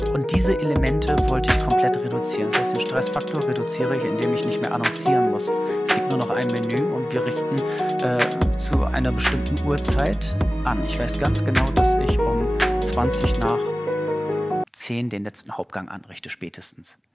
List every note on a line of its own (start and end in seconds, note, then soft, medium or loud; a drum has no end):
0.00 0.12 G#1 loud
0.00 0.85 D#3 medium
0.00 0.20 G#4 loud
0.06 closed hi-hat soft
0.24 0.41 A#4 medium
0.34 0.54 G#1 loud
0.34 kick loud
0.44 1.49 D#4 medium
0.44 0.62 B4 medium
0.65 0.83 A#4 medium
0.65 1.48 D#5 medium
0.76 0.98 G#1 loud
0.76 kick medium
0.86 1.26 D#3 medium
0.86 1.04 G#4 medium
0.86 closed hi-hat medium
0.97 1.17 B1 medium
1.07 1.69 F#3 medium
1.07 1.67 F#4 medium
1.07 closed hi-hat medium
1.18 1.48 G#1 loud
1.18 kick medium
1.18 closed hi-hat medium
1.27 1.70 D#3 medium
1.27 closed hi-hat medium
1.49 1.69 G#1 loud
1.49 1.70 D#5 medium
1.49 kick medium
1.49 clap loud
1.49 open hi-hat medium
1.60 closed hi-hat medium
1.70 3.36 D#3 medium
1.70 2.54 F#3 medium
1.70 6.70 G#3 medium
1.70 3.36 B3 medium
1.70 3.36 F#4 medium
1.70 1.88 F#4 loud
1.70 closed hi-hat medium
1.92 2.09 G#4 medium
2.12 3.17 D#4 medium
2.12 2.30 A#4 medium
2.33 3.16 F#4 medium
2.33 2.51 G#4 medium
2.54 2.95 F#3 medium
2.54 2.72 F#4 medium
2.54 clap loud
2.54 closed hi-hat medium
2.75 3.38 G#3 medium
2.75 2.93 A#4 medium
2.75 closed hi-hat medium
2.86 closed hi-hat medium
2.96 3.38 F#3 medium
2.96 3.35 B4 medium
3.06 closed hi-hat medium
3.13 3.38 F#4 medium
3.13 closed hi-hat medium
3.21 closed hi-hat medium
3.27 closed hi-hat medium
3.35 5.04 C#3 medium
3.35 4.21 E3 medium
3.35 5.04 E3 medium
3.35 3.56 G#4 loud
3.35 5.04 D#5 medium
3.35 closed hi-hat medium
3.41 closed hi-hat soft
3.59 3.77 A#4 medium
3.80 4.85 D#4 medium
3.80 3.97 B4 medium
4.01 4.83 E4 medium
4.01 4.19 A#4 medium
4.22 4.63 E3 medium
4.22 4.39 G#4 loud
4.22 closed hi-hat medium
4.43 5.06 G#3 medium
4.43 5.02 G#4 medium
4.43 closed hi-hat medium
4.53 closed hi-hat medium
4.64 5.06 E3 medium
4.64 closed hi-hat medium
4.84 5.05 E4 medium
4.84 clap loud
4.84 closed hi-hat medium
4.96 closed hi-hat medium
5.05 10.05 D#3 medium
5.05 5.88 F#3 medium
5.05 6.72 B3 medium
5.05 5.23 F#4 loud
5.05 6.72 F#4 medium
5.05 closed hi-hat medium
5.27 5.44 G#4 medium
5.47 6.53 D#4 medium
5.47 5.65 A#4 medium
5.68 6.52 F#4 medium
5.68 5.86 G#4 medium
5.90 6.30 F#3 medium
5.90 6.07 F#4 medium
5.90 clap loud
5.90 closed hi-hat medium
6.10 6.73 G#3 medium
6.10 6.28 A#4 medium
6.10 closed hi-hat medium
6.21 closed hi-hat medium
6.31 6.73 F#3 medium
6.31 6.71 B4 medium
6.42 closed hi-hat medium
6.49 6.74 F#4 medium
6.49 closed hi-hat medium
6.56 closed hi-hat medium
6.63 closed hi-hat medium
6.70 7.56 D#3 loud
6.70 8.40 F#3 medium
6.70 8.40 A#3 medium
6.70 8.40 F#4 medium
6.70 6.91 G#4 loud
6.70 closed hi-hat medium
6.77 closed hi-hat soft
6.95 7.12 A#4 medium
7.16 8.21 D#4 medium
7.16 7.33 B4 medium
7.36 7.54 A#4 medium
7.36 8.19 D#5 medium
7.57 7.98 D#3 medium
7.57 7.75 G#4 medium
7.57 closed hi-hat medium
7.78 8.41 F#3 medium
7.78 8.38 F#4 medium
7.78 closed hi-hat medium
7.89 closed hi-hat medium
7.99 8.41 D#3 medium
7.99 closed hi-hat medium
8.20 8.41 D#5 medium
8.20 clap loud
8.20 open hi-hat medium
8.31 closed hi-hat medium
8.41 8.72 G#1 loud
8.41 9.25 F#3 medium
8.41 13.41 G#3 medium
8.41 10.08 B3 medium
8.41 10.08 F#4 medium
8.41 kick loud
8.41 closed hi-hat medium
8.73 9.48 B1 loud
8.73 kick medium
8.83 9.88 D#4 medium
9.05 9.88 F#4 medium
9.25 9.66 F#3 medium
9.25 clap loud
9.25 closed hi-hat medium
9.46 9.69 D#2 loud
9.46 10.09 G#3 medium
9.46 closed hi-hat medium
9.57 closed hi-hat medium
9.67 9.87 B1 loud
9.67 10.09 F#3 medium
9.78 closed hi-hat medium
9.85 10.32 G#1 loud
9.85 kick loud
9.85 closed hi-hat medium
9.89 10.10 F#4 medium
9.89 closed hi-hat medium
9.99 closed hi-hat medium
10.06 11.75 C#3 medium
10.06 11.75 E3 medium
10.06 10.92 E3 medium
10.06 11.75 D#5 medium
10.06 closed hi-hat medium
10.13 closed hi-hat soft
10.30 10.40 G#2 loud
10.41 11.21 G#1 loud
10.41 kick medium
10.51 11.56 D#4 loud
10.72 11.54 E4 medium
10.93 11.35 E3 medium
10.93 closed hi-hat medium
11.14 11.77 G#3 medium
11.14 closed hi-hat medium
11.25 11.55 G#2 loud
11.25 kick medium
11.25 closed hi-hat medium
11.35 11.77 E3 medium
11.35 closed hi-hat medium
11.55 11.76 G#1 loud
11.55 11.77 E4 medium
11.55 kick loud
11.55 clap loud
11.55 closed hi-hat medium
11.67 closed hi-hat medium
11.76 12.07 G#1 loud
11.76 14.64 D#3 medium
11.76 12.60 F#3 medium
11.76 13.43 B3 medium
11.76 11.94 F#4 loud
11.76 14.64 F#4 medium
11.76 kick loud
11.76 closed hi-hat medium
11.98 12.16 G#4 medium
12.09 12.94 G#1 loud
12.09 kick loud
12.19 13.24 D#4 medium
12.19 12.36 A#4 loud
12.39 13.23 F#4 medium
12.39 12.58 G#4 medium
12.61 13.01 F#3 loud
12.61 12.79 F#4 medium
12.61 clap loud
12.61 closed hi-hat medium
12.81 13.45 G#3 medium
12.81 12.99 A#4 medium
12.81 closed hi-hat medium
12.93 13.10 D#2 loud
12.93 closed hi-hat medium
13.03 13.45 F#3 medium
13.03 13.43 B4 medium
13.08 13.23 G#1 loud
13.13 closed hi-hat medium
13.20 13.44 G#1 loud
13.20 13.45 F#4 medium
13.20 kick loud
13.20 closed hi-hat medium
13.27 closed hi-hat medium
13.34 closed hi-hat medium
13.41 14.64 G#2 medium
13.41 14.27 D#3 medium
13.41 14.64 F#3 medium
13.41 14.64 A#3 medium
13.41 13.62 G#4 loud
13.41 closed hi-hat medium
13.48 closed hi-hat soft
13.66 13.84 A#4 medium
13.87 14.64 D#4 medium
13.87 14.04 B4 medium
14.07 14.25 A#4 medium
14.07 14.64 D#5 medium
14.29 14.64 D#3 medium
14.29 14.46 G#4 medium
14.50 14.64 F#3 medium
14.50 14.64 F#4 medium